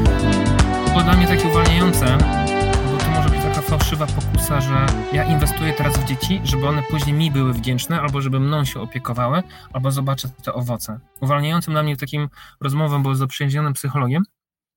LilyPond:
<<
  \new Staff \with { instrumentName = "Violin section" } { \time 4/4 \key g \lydian \tempo 4 = 112 e'4 fis'4 g'8 a'4 r8 | g'4. fis'8 g'4 r4 | e'4 fis'4 g'8 a'4 r8 | a'4. e'8 cis'4 r4 |
e'4 fis'4 g'4. fis'8 | g'2. r4 | }
  \new Staff \with { instrumentName = "Grand piano" } { \time 4/4 \key g \lydian <g, g b d' b'>2~ <g, g b d' b'>8 r8. <g, g b d' g'>8. | <g, g b d' g'>2~ <g, g b d' g'>8 r4. | r1 | r1 |
r1 | r1 | }
  \new Staff \with { instrumentName = "Fingered electric bass" } { \clef bass \time 4/4 \key g \lydian r16 g,,16 r16 g,,16 g,16 r16 d,16 g,,16 g,,16 g,,16 r16 g,,16 g,,16 r16 g,,16 g,,16 | g,,16 d,16 r16 g,,16 g,,16 r16 g,,16 g,,16 d,16 g,,16 r16 g,,16 g,,16 r16 g,,16 g,,16 | a,,16 a,,16 r16 a,,16 a,16 r16 g,,16 a,,16 a,,16 a,,16 r16 a,,16 a,,16 r16 a,,16 a,,16 | a,,16 e,16 r16 a,,16 a,,16 r16 a,,16 a,,16 g,,16 a,,16 r16 a,,16 a,,16 r16 a,,16 a,,16 |
g,,16 g,,16 r16 g,,16 g,16 r16 d,16 g,,16 g,,16 g,,16 r16 g,,16 g,,16 r16 g,,16 g,,16 | g,,16 d,16 r16 g,,16 g,,16 r16 g,,16 g,,16 g,,16 g,,16 r16 g,,16 g,,16 r16 d,16 g,,16 | }
  \new DrumStaff \with { instrumentName = "Drums" } \drummode { \time 4/4 <hh bd>16 hh16 hh16 hh16 <hc hh bd>16 hh16 hh16 hh16 <hh bd>16 hh16 hh16 hh16 <hc hh bd>16 hh16 hh16 hh16 | <hh bd>16 hh16 hh16 hh16 <hc hh bd>16 hh16 <hc hh>16 hh16 <hh bd>16 hh16 hh16 hh16 <hc hh bd>16 hh16 hh16 hh16 | bd4 <hc bd>4 bd4 <hc bd>4 | bd4 <hc bd>4 bd4 <hc bd>4 |
bd4 <hc bd>4 bd4 <hc bd>4 | bd4 <hc bd>4 bd4 <hc bd>4 | }
>>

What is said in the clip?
Mm. To było dla mnie takie uwalniające, bo to może być taka fałszywa pokusa, że ja inwestuję teraz w dzieci, żeby one później mi były wdzięczne, albo żeby mną się opiekowały, albo zobaczę te owoce. Uwalniającym dla mnie takim rozmową było z zaprzyjaźnionym psychologiem,